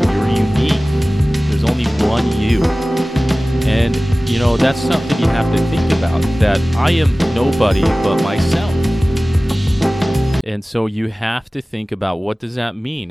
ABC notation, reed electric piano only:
X:1
M:4/4
L:1/8
Q:"Swing 16ths" 1/4=92
K:Ador
V:1 name="Reed electric piano"
[=F,A,B,G]6 [F,A,B,G]2 | [E,B,CG]6 [E,B,CG]2 | [E,A,CG]6 [E,A,CG]2 | [E,A,CG]6 [E,A,CG]2 |]